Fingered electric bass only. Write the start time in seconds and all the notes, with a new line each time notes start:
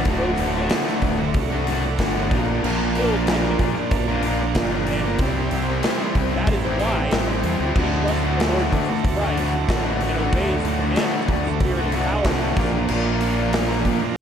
0.06 D1
0.39 D1
1.02 D1
1.34 C2
1.99 G1
2.31 A#1
2.63 A#1
3.59 A#2
3.92 A#1
4.55 G1
5.19 C2
5.52 C2
6.15 C2
6.47 A1
7.12 A1
7.44 E2
7.60 D2
7.76 D2
8.72 D3
9.04 D2
9.68 A1
10.33 D2
10.64 D2
11.28 D2
11.61 C2
12.25 C2
12.57 A#1
12.90 A#1
13.85 A#2